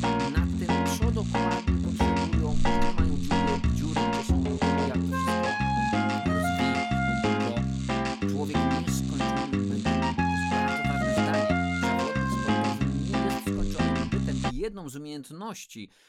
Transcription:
Already playing: A#1
0.03 C#4 F4 A#4, bombo rim, high conga, high timbale, short guiro
0.20 high timbale, short guiro
0.36 F2, bombo low, high timbale, long guiro
0.53 high conga
0.69 F2 C#4 F4 A#4, bombo rim, high conga, high timbale, low timbale, short guiro
0.86 high timbale, short guiro
1.02 A#1, bombo low, high timbale, long guiro
1.35 C#4 F4 A#4, bombo rim, high conga, high timbale, short guiro
1.51 high timbale, short guiro
1.67 F2, bombo low, high timbale, long guiro
1.83 high conga
2.00 F2 C#4 F4 A#4, bombo low, bombo rim, high conga, high timbale, low timbale, short guiro
2.16 high timbale, short guiro
2.33 A#1, bombo low, high timbale, long guiro
2.65 C#4 F4 A#4, bombo rim, high conga, high timbale, short guiro
2.82 high timbale, short guiro
2.98 F2, bombo low, high timbale, long guiro
3.31 F2 C#4 F4 A#4, bombo rim, high conga, high timbale, short guiro
3.47 high timbale, short guiro
3.64 A#1, bombo low, high timbale, long guiro
3.96 C#4 F4 A#4, bombo rim, high conga, high timbale, short guiro
4.13 high timbale, short guiro
4.29 F2, bombo low, high timbale, long guiro
4.45 low timbale
4.62 F2 C#4 F4 A#4, bombo rim, high conga, low timbale, short guiro
4.78 low timbale, short guiro
4.94 F2, high timbale, long guiro
5.12 C5
5.27 C4 F4 G#4, high conga, high timbale, short guiro
5.43 G#5, high timbale, short guiro
5.60 C2, high timbale, long guiro
5.76 high conga
5.93 G#2 C4 F4 G#4 F5, high conga, high timbale, short guiro
6.09 high timbale, short guiro
6.26 F2 D#5, high timbale, long guiro
6.44 F5
6.58 C4 F4 G#4, high conga, high timbale, short guiro
6.75 F5, high timbale, short guiro
6.91 C2, high timbale, long guiro
7.08 high conga
7.24 G#2 C4 F4 G#4, high conga, high timbale, low timbale, short guiro
7.40 high timbale, short guiro
7.56 C2, high timbale, long guiro
7.89 C4 E4 G4, high conga, high timbale, short guiro
8.05 high timbale, short guiro
8.21 G2, high timbale, long guiro
8.54 E2 C4 E4 G4, high conga, high timbale, short guiro
8.71 high timbale, short guiro
8.87 C2, high timbale, long guiro
9.20 C4 E4 G4, high conga, high timbale, short guiro
9.36 high timbale, short guiro
9.53 G2, high timbale, long guiro
9.70 high conga
9.85 E2 C4 E4 G4, high conga, high timbale, short guiro
10.02 A#5, high timbale, short guiro
10.18 F2 G#5, high timbale, long guiro
10.51 C4 F4 G#4 G#5, high conga, high timbale, short guiro
10.68 F5, high timbale, short guiro
10.84 C2, high timbale, long guiro
11.00 D#5, high conga
11.17 G#2 C4 F4 G#4 F5, high conga, high timbale, short guiro
11.33 D#5, high timbale, short guiro
11.49 F2 F5, high timbale, long guiro
11.82 C4 F4 A#4, high conga, high timbale, short guiro
11.99 C5, high timbale, short guiro
12.15 C2, high timbale, long guiro
12.32 high conga
12.48 G#2 C4 F4 G#4, high conga, high timbale, short guiro
12.64 high timbale, short guiro
12.81 C2, high timbale, long guiro
13.13 C4 E4 G4, high conga, high timbale, short guiro
13.30 high timbale, short guiro
13.46 G2, high timbale, long guiro
13.78 E2 C4 E4 G4, high conga, high timbale, short guiro
13.95 high timbale, short guiro
14.12 C2, high timbale, long guiro
14.44 C4 E4 G4, high conga, high timbale, short guiro

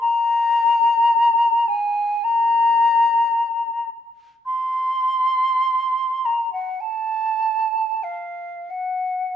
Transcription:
0.01 A#5
1.68 G#5
2.24 A#5
4.46 C6
6.25 A#5
6.53 F#5
6.80 A5
8.03 F5
8.70 F#5

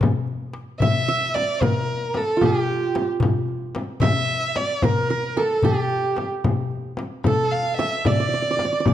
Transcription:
0.01 darbuka dum, frame drum
0.27 darbuka ka
0.53 darbuka tek
0.80 E5, darbuka dum, frame drum
1.08 E5
1.34 D5, darbuka tek, frame drum
1.61 A#4, darbuka dum, frame drum
1.88 darbuka ka
2.14 A4, darbuka tek, frame drum
2.37 F4
2.41 G4, frame drum, darbuka dum
2.95 darbuka tek, frame drum
3.20 darbuka dum, frame drum
3.48 darbuka ka
3.75 darbuka tek, frame drum
4.00 E5, darbuka dum, frame drum
4.56 D5, darbuka tek, frame drum
4.82 A#4, frame drum, darbuka dum
5.10 A#4
5.37 A4, darbuka tek, frame drum
5.62 G4, darbuka dum, frame drum
5.91 darbuka ka
6.17 darbuka tek, frame drum
6.44 darbuka dum, frame drum
6.71 darbuka ka
6.97 darbuka tek, frame drum
7.24 A4, frame drum, darbuka dum
7.51 F5
7.77 E5, darbuka tek, frame drum
8.05 D5, frame drum, darbuka dum
8.12 D5
8.20 D5
8.29 D5
8.34 D5, darbuka ka
8.42 D5
8.51 D5
8.57 D5, darbuka tek, frame drum
8.65 D5
8.73 D5
8.80 D5
8.86 D5, frame drum, darbuka dum

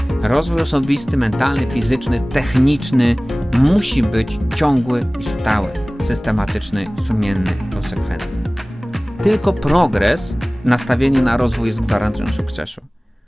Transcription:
Already playing: C#4
0.09 A#1 A#2 G#3 A#3 C#4 F4 G#4 A#4, kick, mid tom, high conga, shaker
0.22 muted conga, low conga, shaker
0.34 F1 F3, open hi-hat, shaker
0.46 A#1, mid tom, muted conga, high conga, shaker
0.59 F4, kick, clap, shaker
0.72 shaker
0.83 open hi-hat, muted conga, high conga, low conga, shaker
0.96 A#3, shaker
1.07 C#4, kick, mid tom, muted conga, high conga, shaker
1.21 A#3, shaker
1.32 A#2 F3 C#4 F4 G#4 A#4, open hi-hat, muted conga, low conga, shaker
1.45 C#4 F4 G#4 A#4, kick, shaker
1.57 A#3, kick, clap, shaker
1.70 G#4, muted conga, low conga, shaker
1.82 G#1 F4, open hi-hat, shaker
1.95 A#3, muted conga, shaker
2.06 A#1 A#3 C#4 F4 G#4 A#4, kick, mid tom, shaker
2.19 muted conga, low conga, shaker
2.31 F1 F3, open hi-hat, shaker
2.44 A#1, muted conga, high conga, shaker
2.55 F4, kick, clap, shaker
2.68 shaker
2.80 open hi-hat, muted conga, high conga, low conga, shaker
2.93 A#3, shaker
3.05 C#4, kick, muted conga, shaker
3.18 A#3, shaker
3.29 F1 F3 C#4 F4 G#4 C5, open hi-hat, muted conga, shaker
3.42 kick, mid tom, shaker
3.54 A#3, kick, clap, shaker
3.67 A#1 G#4, muted conga, shaker
3.78 F4, open hi-hat, shaker
3.91 A#1 A#3, muted conga, shaker
4.03 C#2 F3 C#4 F4 G#4 C5, kick, mid tom, high conga, shaker
4.15 muted conga, low conga, shaker
4.27 G#1 G#3, open hi-hat, shaker
4.40 C#2, mid tom, muted conga, high conga, shaker
4.52 G#4, kick, clap, shaker
4.65 shaker
4.76 open hi-hat, muted conga, high conga, low conga, shaker
4.90 C#4, shaker
5.01 F4, kick, mid tom, muted conga, high conga, shaker
5.14 C#4, shaker
5.25 G#1 G#3 C#4 F4 G#4 C5, open hi-hat, muted conga, low conga, shaker
5.39 C#4 F4 G#4 C5, kick, shaker
5.50 C#4, kick, clap, shaker
5.63 C5, muted conga, low conga, shaker
5.75 G#1 G#4, open hi-hat, shaker
5.88 C#4, muted conga, shaker
6.00 G#1 A#2 G#3 C4 D#4 G#4 A#4, kick, mid tom, high conga, shaker
6.12 muted conga, low conga, shaker
6.24 D#1 D#3, open hi-hat, shaker
6.37 G#1, mid tom, muted conga, high conga, shaker
6.49 D#4, kick, clap, shaker
6.62 shaker
6.73 open hi-hat, muted conga, high conga, low conga, shaker
6.86 G#3, shaker
6.98 C4, kick, muted conga, shaker
7.11 G#3, shaker
7.22 D#1 C4, open hi-hat, muted conga, shaker
7.35 G#4, kick, mid tom, shaker
7.47 D#4, kick, clap, shaker
7.60 G#3, muted conga, shaker
7.72 F#1 D#4, open hi-hat, high conga, shaker
7.85 F#3, clap, muted conga, shaker
7.96 A#1 A#2 G#3 A#3 C#4 F4 G#4 A#4, kick, mid tom, muted conga, shaker
8.09 shaker
8.21 F1 F3, clap, muted conga, shaker
8.33 A#1, mid tom, high conga, shaker
8.45 F4, kick, shaker
8.58 clap, muted conga, shaker
8.70 high conga, shaker
8.83 A#3, muted conga, shaker
8.94 C#4, kick, clap, mid tom, high conga, shaker
9.08 A#3, muted conga, shaker
9.19 A#2 F3 C#4 F4 G#4 A#4, shaker
9.32 C#4 F4 G#4 A#4, kick, clap, muted conga, low conga, shaker
9.44 A#3, kick, shaker
9.57 G#4, shaker
9.68 G#1 F4, clap, muted conga, low conga, shaker
9.81 A#3, low conga, shaker
9.93 A#1 A#3 C#4 F4 G#4 A#4, kick, mid tom, muted conga, shaker
10.06 clap, shaker
10.18 F1 F3, muted conga, shaker
10.30 A#1, high conga, low conga, shaker
10.42 F4, kick, clap, shaker
10.54 muted conga, shaker
10.66 high conga, low conga, shaker
10.80 A#3, clap, muted conga, shaker
10.91 C#4, kick, shaker
11.04 A#3, muted conga, shaker
11.16 F1 F3 C#4 F4 G#4 C5, clap, shaker
11.29 kick, mid tom, muted conga, shaker
11.41 A#3, kick, shaker
11.53 A#1 G#4, clap, shaker
11.65 F4, muted conga, high conga, shaker
11.78 A#1 A#3, shaker
11.90 C#2 F3 C#4 F4 G#4 C5, kick, clap, mid tom, shaker
12.03 shaker
12.14 G#1 G#3, muted conga, shaker
12.27 C#2, clap, mid tom, high conga, shaker
12.39 G#4, kick, shaker
12.52 muted conga, shaker

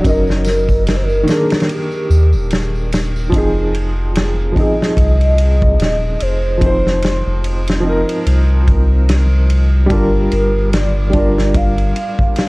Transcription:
0.00 F#3 C#4
0.05 F#1 D#4 A#4, kick, ride, tambourine
0.09 D#5
0.27 snare, tambourine
0.44 snare, ride, tambourine
0.68 kick, tambourine, triangle
0.86 A#4, snare, ride, tambourine
0.96 C5
1.04 A#4
1.09 tambourine
1.23 D#3 A#3
1.27 D4 G#4, snare, ride, tambourine
1.32 A#4
1.50 snare, ride, tambourine
1.60 snare, ride
1.69 G4, ride, tambourine
1.92 tambourine
2.10 D#2, tambourine
2.33 D#1, tambourine
2.51 snare, ride, tambourine
2.75 tambourine
2.92 snare, ride, tambourine
3.16 tambourine
3.30 F1 F3 C4, kick
3.34 D#4, ride
3.38 G#4
3.74 ride
4.15 snare, ride
4.52 F3 C4
4.56 D#4 D#5, kick, ride
4.61 G#4
4.82 snare
4.97 C2, kick, ride
5.21 ride
5.38 ride
5.62 kick
5.80 D#1, snare, ride
6.20 F1 C5, ride
6.58 F3 C4, kick, ride
6.63 D#4 C5
6.87 snare
7.02 snare, ride
7.26 F1
7.44 ride
7.67 snare, ride
7.80 F3 C4
7.86 D#4 A#4
8.09 ride
8.26 C2, ride
8.68 kick, ride
9.09 snare, ride
9.50 ride
9.86 G3 D4, ride
9.90 G1 F4 A#4, kick
9.95 A#4
10.31 G1, ride
10.73 D5, snare, ride
11.10 G3 D4, kick, ride
11.15 F4 A#4
11.38 snare
11.54 F5, kick, ride
11.78 ride
11.96 ride
12.19 kick
12.36 F5, snare, ride

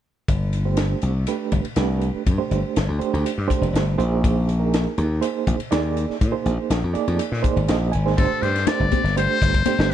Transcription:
0.28 G1, kick, hi-hat pedal, ride
0.53 hi-hat pedal, ride
0.65 A3 D4 G4 C5
0.77 snare, hi-hat pedal, ride
1.02 C2, hi-hat pedal, ride
1.27 A3 D4 G4 B4, hi-hat pedal, ride
1.52 G1, kick, hi-hat pedal, ride
1.65 muted slap bass stroke, ride
1.76 C2 A3 D4 G4 B4, snare, hi-hat pedal, ride
2.01 hi-hat pedal, ride
2.27 G2, kick, hi-hat pedal, ride
2.38 A3 D4 G4 C5
2.51 G1, hi-hat pedal, ride
2.76 G1, snare, hi-hat pedal, ride
2.88 D2
2.99 A3 D4 G4 C5, muted slap bass stroke, hi-hat pedal, ride
3.13 D2, ride
3.26 hi-hat pedal, ride
3.38 G2
3.48 A3 D4 G4 C5, muted slap bass stroke, kick, hi-hat pedal, ride
3.61 F1, ride
3.73 G1, snare, hi-hat pedal, ride
3.98 A#1 A#3 D#4 G#4 C5, hi-hat pedal, ride
4.24 kick, hi-hat pedal, ride
4.49 hi-hat pedal, ride
4.60 A#3 D#4 G#4 A#4
4.74 snare, hi-hat pedal, ride
4.98 D#2, hi-hat pedal, ride
5.21 A#3 D#4 G#4 C5, hi-hat pedal, ride
5.47 A#1, kick, hi-hat pedal, ride
5.60 ride
5.71 D#2 A#3 D#4 G#4 D5, snare, hi-hat pedal, ride
5.97 hi-hat pedal, ride
6.10 muted slap bass stroke, snare
6.21 A#2, kick, hi-hat pedal, ride
6.32 A#3 D#4 G#4 C5
6.45 A#1, hi-hat pedal, ride
6.70 A#1, snare, hi-hat pedal, ride
6.84 F2
6.93 A#3 D#4 G#4 D5, muted slap bass stroke, hi-hat pedal, ride
7.07 F2, ride
7.19 hi-hat pedal, ride
7.32 A#2, snare
7.42 A#3 D#4 G#4 C5 D5, muted slap bass stroke, kick, hi-hat pedal, ride
7.56 G#1, ride
7.68 A#1 D#5, snare, hi-hat pedal, ride
7.92 G#1 G#5, hi-hat pedal, ride
8.05 A#3 D#4 G#4 C5, snare
8.17 G1 A3 D4 G4 A4 C5, kick, crash, muted conga
8.31 muted slap bass stroke
8.42 G2 C5, snare, hi-hat pedal, ride
8.56 snare, ride
8.67 A3 D4 G4 C5 D5, muted slap bass stroke, snare, hi-hat pedal, ride, high conga
8.80 G1, kick
8.91 kick, hi-hat pedal, ride, muted conga, high conga
9.04 G1, snare, ride
9.16 A3 D4 G4 C5, hi-hat pedal, ride, muted conga
9.42 G1, kick, snare, hi-hat pedal, ride, muted conga
9.54 kick, ride
9.66 A3 D4 G4 C5, muted slap bass stroke, hi-hat pedal, ride, high conga
9.78 G1, snare

